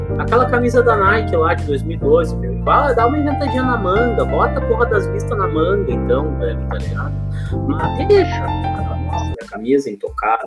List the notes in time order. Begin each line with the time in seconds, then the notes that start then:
Already playing: C4 A#4 C5
0.08 G1 G3 A#3 D4
0.42 D5
0.74 C5
0.89 D5
1.04 F1 G3 A3 D#4 F5
1.69 A1
2.01 A#1 F3 A#3 D4
2.67 E5
2.99 F1 F5
3.31 G5
3.47 A5
3.63 A#1 G5
3.95 C2 E3 G3 C4 F5
4.29 E5
4.45 D5
4.61 C5
4.87 C5
4.92 G1 A#4
5.42 A4
5.56 A#1 A#4
5.89 C2 E3 G3 C4
6.40 D5
6.86 G1
7.50 G1 E3 G3 C4
7.79 F1 A#5
7.84 F3 A3 C4 A5
8.00 G5
8.17 F5
8.32 A#5
8.48 A5
8.64 G5
8.79 E1
9.13 A5